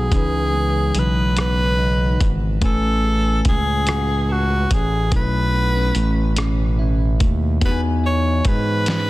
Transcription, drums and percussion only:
0.12 kick, closed hi-hat
0.95 closed hi-hat
1.37 cross-stick, closed hi-hat
2.20 kick, closed hi-hat
2.62 kick, closed hi-hat
3.45 kick, closed hi-hat
3.87 cross-stick, closed hi-hat
4.71 kick, closed hi-hat
5.12 kick, closed hi-hat
5.95 closed hi-hat
6.36 cross-stick, closed hi-hat
7.20 kick, closed hi-hat
7.61 kick, closed hi-hat
8.45 kick, closed hi-hat
8.86 snare, closed hi-hat

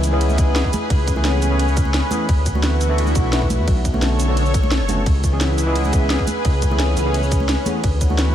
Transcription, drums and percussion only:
0.04 open hi-hat, shaker
0.21 closed hi-hat, ride
0.30 high conga, shaker
0.38 kick, closed hi-hat, shaker
0.56 snare, closed hi-hat, ride
0.64 kick
0.73 open hi-hat, high conga, shaker
0.90 kick, closed hi-hat, ride
1.08 kick, closed hi-hat, shaker
1.16 high conga
1.25 snare, closed hi-hat, ride
1.42 open hi-hat, shaker
1.59 closed hi-hat, ride
1.68 shaker
1.77 kick, closed hi-hat, shaker
1.85 high conga
1.94 snare, closed hi-hat, ride
2.11 open hi-hat, high conga, shaker
2.29 kick, closed hi-hat, ride
2.46 kick, closed hi-hat, shaker
2.55 high conga
2.63 snare, closed hi-hat, ride
2.81 open hi-hat, shaker
2.98 closed hi-hat, ride
3.07 high conga, shaker
3.15 kick, closed hi-hat, shaker
3.33 snare, closed hi-hat, ride
3.42 kick
3.50 open hi-hat, high conga, shaker
3.68 kick, closed hi-hat, ride
3.85 kick, closed hi-hat, shaker
3.94 high conga
4.02 snare, closed hi-hat, ride
4.20 open hi-hat, shaker
4.37 closed hi-hat, ride
4.46 shaker
4.54 kick, closed hi-hat, shaker
4.63 high conga
4.71 snare, closed hi-hat, ride
4.89 open hi-hat, high conga, shaker
5.06 kick, closed hi-hat, ride
5.24 kick, closed hi-hat, shaker
5.41 snare, closed hi-hat, ride
5.58 open hi-hat, shaker
5.76 closed hi-hat, ride
5.84 high conga, shaker
5.93 kick, closed hi-hat, shaker
6.10 snare, closed hi-hat, ride
6.19 kick
6.27 open hi-hat, high conga, shaker
6.45 kick, closed hi-hat, ride
6.62 kick, closed hi-hat, shaker
6.71 high conga
6.80 snare, closed hi-hat, ride
6.97 open hi-hat, shaker
7.14 closed hi-hat, ride
7.23 shaker
7.32 kick, closed hi-hat, shaker
7.40 high conga
7.49 snare, closed hi-hat, ride
7.66 open hi-hat, high conga, shaker
7.84 kick, closed hi-hat, ride
8.01 kick, closed hi-hat, shaker
8.10 high conga
8.18 snare, closed hi-hat, ride

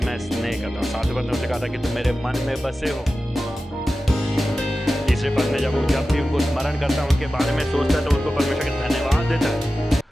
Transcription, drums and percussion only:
0.02 kick, closed hi-hat
0.31 snare, closed hi-hat
0.52 closed hi-hat
0.82 snare, closed hi-hat
1.03 kick, closed hi-hat
1.33 snare, closed hi-hat
1.54 closed hi-hat
1.83 kick, snare, closed hi-hat
2.04 kick, closed hi-hat
2.34 snare, closed hi-hat
2.56 closed hi-hat
2.85 snare, closed hi-hat
3.06 kick, closed hi-hat
3.36 snare, closed hi-hat
3.57 closed hi-hat
3.87 kick, snare, closed hi-hat
4.07 kick, crash
4.38 snare, ride bell
4.58 ride bell
4.87 snare, ride bell
5.08 kick, ride bell
5.38 snare, ride bell
5.58 ride bell
5.89 kick, snare, ride bell
6.10 kick, ride bell
6.39 snare, ride bell
6.60 ride bell
6.89 snare, ride bell
7.10 kick, ride bell
7.40 snare, ride bell
7.60 ride bell
7.89 kick, snare, ride bell
8.10 kick, ride bell
8.39 snare, ride bell
8.61 ride bell
8.90 snare, ride bell
9.11 kick, ride bell
9.41 snare, ride bell
9.61 ride bell
9.91 kick, snare, ride bell

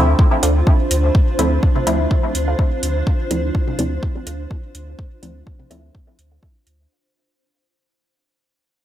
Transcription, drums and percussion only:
0.19 kick
0.43 closed hi-hat
0.67 kick
0.91 closed hi-hat
1.15 kick
1.39 closed hi-hat, low woodblock
1.63 kick
1.76 mid tom
1.87 closed hi-hat, low woodblock
2.11 kick
2.35 closed hi-hat
2.59 kick
2.83 closed hi-hat
3.07 kick
3.31 closed hi-hat, low woodblock
3.55 kick
3.68 mid tom
3.79 closed hi-hat, mid tom, low woodblock
4.03 kick
4.27 closed hi-hat
4.51 kick
4.75 closed hi-hat
4.99 kick
5.23 closed hi-hat, low woodblock
5.47 kick
5.60 mid tom
5.71 closed hi-hat, low woodblock
5.95 kick
6.19 closed hi-hat
6.43 kick
6.67 closed hi-hat

